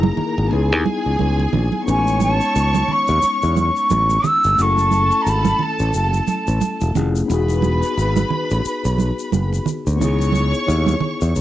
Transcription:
0.00 0.51 A#3 medium
0.00 0.50 D#4 medium
0.00 0.52 E4 medium
0.00 0.53 G#4 medium
0.00 0.50 A#4 medium
0.00 0.50 A#5 medium
0.00 high conga medium
0.17 muted fingered electric bass stroke soft
0.17 low conga medium
0.38 0.48 G#1 medium
0.48 1.82 B3 medium
0.48 1.84 D#4 medium
0.48 1.84 G#4 medium
0.48 1.84 G#5 medium
0.48 muted conga soft
0.53 0.72 C#2 medium
0.53 1.85 E4 medium
0.53 1.87 G#4 medium
0.72 0.83 D#2 medium
0.86 high conga medium
1.06 1.16 C#2 medium
1.19 1.46 C#2 medium
1.19 high conga medium
1.39 muted conga soft
1.53 1.69 A#1 medium
1.53 low conga medium
1.72 high conga medium
1.83 4.52 B3 medium
1.83 4.54 C#4 medium
1.83 4.20 C#5 medium
1.83 4.20 C#6 loud
1.88 2.39 A1 loud
1.88 4.55 D#4 medium
1.88 1.97 G4 medium
1.88 2.20 G#5 medium
1.88 muted conga soft
1.88 shaker medium
1.98 4.60 G#3 medium
2.07 shaker soft
2.20 2.93 A5 medium
2.20 high conga medium
2.20 shaker soft
2.41 shaker soft
2.56 2.81 C#2 medium
2.56 shaker medium
2.74 muted conga soft
2.74 high conga medium
2.74 shaker soft
2.88 3.58 C#6 loud
2.88 low conga medium
3.07 3.20 D#2 medium
3.07 shaker soft
3.22 muted fingered electric bass stroke soft
3.22 muted conga soft
3.22 shaker medium
3.42 3.69 E2 medium
3.42 shaker soft
3.56 4.28 C#6 loud
3.56 high conga medium
3.56 shaker soft
3.76 shaker soft
3.90 4.17 A1 medium
3.90 high conga medium
3.90 shaker medium
4.10 muted conga soft
4.10 shaker soft
4.24 4.63 E6 medium
4.24 low conga medium
4.24 shaker soft
4.44 4.55 G1 medium
4.44 shaker soft
4.54 6.89 A3 medium
4.54 6.91 C#4 medium
4.54 6.91 A4 medium
4.58 5.10 F#1 medium
4.58 6.92 E4 medium
4.58 6.91 A5 loud
4.58 5.23 C#6 loud
4.58 shaker medium
4.62 6.93 A4 medium
4.77 muted conga soft
4.77 shaker soft
4.91 high conga medium
4.91 shaker soft
5.11 shaker soft
5.22 5.30 A#5 medium
5.27 5.52 G#1 medium
5.27 5.64 B5 medium
5.27 shaker medium
5.45 muted conga soft
5.45 high conga medium
5.45 shaker soft
5.59 5.95 A5 medium
5.59 low conga medium
5.79 5.91 A1 medium
5.79 shaker soft
5.93 6.20 F#1 medium
5.93 6.92 A5 medium
5.93 muted conga soft
5.93 shaker medium
6.13 muted conga soft
6.13 shaker soft
6.27 high conga medium
6.27 shaker soft
6.47 6.58 A1 medium
6.47 shaker soft
6.61 muted conga soft
6.61 high conga medium
6.61 shaker medium
6.81 6.92 E1 loud
6.81 muted conga soft
6.81 shaker soft
6.94 7.21 F1 medium
6.94 7.28 A3 medium
6.94 7.29 C#4 medium
6.94 7.30 E4 medium
6.94 low conga medium
6.94 shaker medium
6.98 7.30 G#4 medium
7.16 shaker soft
7.26 9.94 B3 medium
7.26 9.96 D#4 medium
7.26 9.62 B4 medium
7.26 9.62 B5 medium
7.30 7.81 E1 loud
7.30 9.97 F#4 medium
7.30 9.98 G#4 medium
7.30 muted conga soft
7.30 shaker medium
7.48 muted conga soft
7.48 shaker soft
7.62 high conga medium
7.62 shaker soft
7.83 shaker soft
7.98 8.23 G#1 medium
7.98 shaker medium
8.16 high conga medium
8.16 shaker soft
8.30 low conga medium
8.50 8.62 A1 medium
8.50 shaker soft
8.65 shaker medium
8.85 9.10 B1 medium
8.85 shaker medium
8.98 high conga medium
8.98 shaker soft
9.19 shaker soft
9.32 9.58 F#1 medium
9.32 high conga medium
9.32 shaker medium
9.53 muted conga soft
9.53 shaker soft
9.66 low conga medium
9.66 shaker medium
9.87 10.01 D2 medium
9.87 shaker soft
9.96 11.40 B3 medium
9.96 11.40 D#4 medium
9.96 11.40 C#5 medium
9.96 11.40 C#6 loud
10.01 10.52 C#2 loud
10.01 11.40 E4 medium
10.01 11.40 G#4 medium
10.01 low conga medium
10.01 shaker medium
10.19 muted conga soft
10.19 shaker medium
10.32 high conga medium
10.32 shaker soft
10.54 shaker soft
10.67 10.94 D#2 medium
10.67 muted conga soft
10.67 shaker medium
10.87 high conga medium
10.87 shaker soft
11.00 low conga medium
11.21 11.32 E2 medium
11.21 shaker soft
11.36 11.40 C#2 medium
11.36 shaker medium

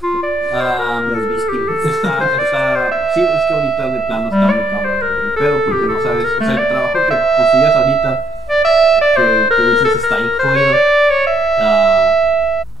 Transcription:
0.03 0.22 F4 medium
0.23 0.62 D5 medium
0.60 0.78 C5 medium
0.79 1.16 A#4 medium
1.14 1.50 A4 medium
1.49 1.70 G4 medium
1.68 2.05 A4 medium
2.04 2.20 A#4 medium
2.20 2.40 C5 medium
2.39 2.77 D5 medium
2.75 2.91 C5 medium
2.91 4.28 E5 medium
4.30 4.52 G3 medium
4.50 4.86 D5 medium
4.84 5.03 C5 medium
5.02 5.36 A#4 medium
5.36 5.73 A4 medium
5.72 5.87 G4 medium
5.88 6.26 A4 medium
6.24 6.39 A#4 medium
6.40 6.60 A3 medium
6.58 6.94 D5 medium
6.94 7.10 C5 medium
7.11 8.19 E5 loud
8.48 8.64 D5 loud
8.65 8.99 E5 loud
9.01 9.18 D5 medium
9.16 9.50 C5 loud
9.50 9.84 A#4 loud
9.85 9.93 A4 medium
10.03 10.38 A#4 medium
10.39 10.57 C5 medium
10.56 10.74 C#5 loud
10.73 11.12 D5 medium
11.10 11.26 C#5 medium
11.27 12.64 E5 loud

